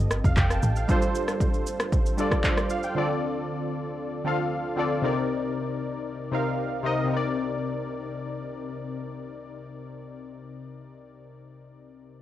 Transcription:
Already playing: F3 C4 G4 A4 D#5
0.00 G1
0.11 cross-stick, shaker
0.25 F1 F5, kick, shaker
0.37 F1 G5, kick, clap, shaker
0.51 A5, cross-stick, shaker
0.63 A1, shaker
0.76 F5, shaker
0.88 G3 D4 F4 A4 C5, kick, shaker
1.02 shaker
1.15 shaker
1.28 cross-stick, shaker
1.40 kick, shaker
1.54 shaker
1.67 shaker
1.80 cross-stick, shaker
1.92 kick, shaker
2.06 shaker
2.17 G3 D4 F4 A4 D5, shaker
2.32 kick, cross-stick, shaker
2.44 C5, kick, clap, shaker
2.58 D5, cross-stick, shaker
2.70 F5, shaker
2.83 G5, shaker
2.95 D3 C4 F4 A4 D5
4.24 D3 C4 F4 A4 F5
4.76 D3 C4 F4 A4 D5
5.02 C3 C4 D#4 A#4 D5
6.31 C3 C4 D#4 A#4 F5
6.83 C3 C4 D#4 A#4 D#5
7.04 C3 C4
7.10 D#4 A#4
7.17 D5

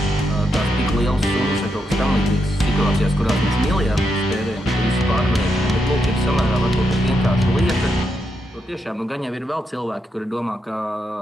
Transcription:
Already playing: G1 G2 D3 G3 D4 A4
0.19 G1 G2 D3, ride
0.53 B1 B2 F#3 B3, snare, ride
0.88 G1 G2 D3, ride
1.23 G2 G3 D4 G4, kick, ride
1.57 muted distorted electric guitar stroke, muted picked electric bass stroke, ride
1.91 G1 G2 D3 G3, snare, ride
2.26 G1 G2 D3, ride
2.60 G1 G2 D3 G3 G5, kick, ride
2.95 G1 G2 D3, ride
3.29 B1 B2 F#3 B3, snare, ride
3.63 G1 G2 D3, ride
3.97 G2 G3 D4 G4, kick, ride
4.32 muted picked electric bass stroke, muted distorted electric guitar stroke, ride
4.66 B1 B2 F#3 B3 F#4 C#5, snare
5.01 mid tom
5.18 floor tom
5.34 B0 B1 F#2 B2 B3 F#4 C#5, kick, crash
5.70 kick, crash
5.87 crash
6.04 kick, crash
6.21 crash
6.39 kick, crash
6.56 crash
6.73 kick, crash
6.91 snare
7.08 high tom
7.25 mid tom
7.42 mid tom
7.59 floor tom
7.68 B0 B1 F#2 B2, kick, snare, crash

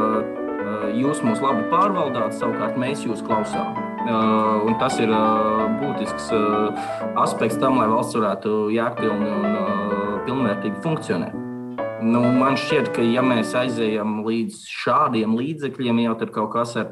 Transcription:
0.02 B4
0.13 B3 D4 F#4 C#5
0.36 B3 D4 F#4 D5
0.48 A4
0.59 G#2 B4
0.81 B3 D4 E4 C#5
1.04 B3 D4 E4 D5
1.26 B3 D4 E4 E5
1.49 B3 D4 E4 D5
1.72 B3 D4 E4 B4
1.95 A2 C#5
2.07 D5
2.18 A3 C#4 E4 C#5
2.41 A3 C#4 E4 B4
2.53 A4
2.63 A3 C#4 E4 C#5
2.87 A3 C#4 E4
3.09 A3 C#4 E4
3.30 C#2 E5
3.53 G3 A3 E4 G5
3.76 G3 A3 E4 B5
3.98 G3 A3 E4 A5
4.22 G3 A3 E4 C#6
4.44 G3 A3 E4 B5
4.68 D2 A5
4.79 G5
4.90 F#3 A3 D4 F#5
5.12 F#3 A3 D4 A5
5.24 G5
5.36 E2 C#5
5.48 D5
5.59 G3 A3 C#4 E5
5.82 G3 A3 C#4 F#5
5.95 C#5
6.06 D2 D5
6.29 F#3 A3 D4 E5
6.53 F#3 A3 D4 F#5
6.76 A2 G5
6.89 E5
7.01 G3 A3 E4 C#5
7.26 G3 A3 E4 B4
7.38 C#5
7.49 D3 A3 D4 D5
8.97 D3 A3 D5
9.09 B4
9.21 C#5
9.32 F#3 D5
9.44 E5
9.55 C#5
9.67 F#2 A3 D5
9.91 B4
10.04 D2
10.16 A4
10.40 G2 B3 D5
10.89 A2
11.33 B2
11.78 A2 E4 C#5
12.13 A3
12.23 E5
12.35 C#5
12.46 D3 D4 D5
12.70 B4
12.84 E3
12.95 A4
13.18 F#3 D4 D5
13.65 D3

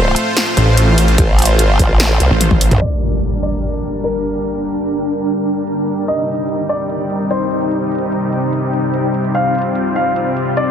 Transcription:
Already playing: A1 A3 F4 C5
0.16 closed hi-hat
0.37 snare, closed hi-hat
0.57 A1, closed hi-hat
0.77 closed hi-hat
0.98 open hi-hat
1.08 closed hi-hat
1.18 A1, kick, closed hi-hat
1.39 closed hi-hat
1.42 closed hi-hat
1.45 closed hi-hat
1.59 G#1, closed hi-hat
1.79 A1, kick, closed hi-hat
2.00 snare, closed hi-hat
2.20 C2, closed hi-hat
2.31 A1
2.41 closed hi-hat, high tom
2.51 kick, high tom
2.61 open hi-hat
2.71 A#1, closed hi-hat, mid tom
2.81 G3 D4 A#4 D5, impact
2.96 G5
3.02 closed hi-hat
3.05 closed hi-hat
3.09 A#4, closed hi-hat
3.22 closed hi-hat
3.43 D5, closed hi-hat
3.63 closed hi-hat
3.84 closed hi-hat
4.04 A#4, closed hi-hat
4.24 closed hi-hat
4.35 closed hi-hat
4.45 closed hi-hat
4.65 closed hi-hat
4.69 closed hi-hat
4.72 closed hi-hat
4.86 closed hi-hat
5.06 closed hi-hat
5.26 closed hi-hat
5.47 closed hi-hat
5.67 closed hi-hat
5.88 closed hi-hat
5.98 closed hi-hat
6.08 C3 D#4 D#5, closed hi-hat
6.18 C5
6.28 closed hi-hat
6.32 closed hi-hat
6.35 closed hi-hat
6.49 closed hi-hat
6.69 D5, closed hi-hat
6.90 closed hi-hat
7.10 closed hi-hat
7.30 C5, closed hi-hat
7.51 closed hi-hat
7.61 closed hi-hat
7.71 closed hi-hat
7.92 closed hi-hat
7.95 closed hi-hat
7.99 closed hi-hat
8.12 closed hi-hat
8.33 closed hi-hat
8.53 closed hi-hat
8.73 closed hi-hat
8.94 closed hi-hat
9.14 closed hi-hat
9.24 closed hi-hat
9.35 C4 F4 F5, closed hi-hat
9.41 F4
9.55 closed hi-hat
9.58 closed hi-hat
9.62 closed hi-hat
9.75 closed hi-hat
9.96 F5, closed hi-hat
10.16 closed hi-hat
10.37 closed hi-hat
10.57 D5, closed hi-hat

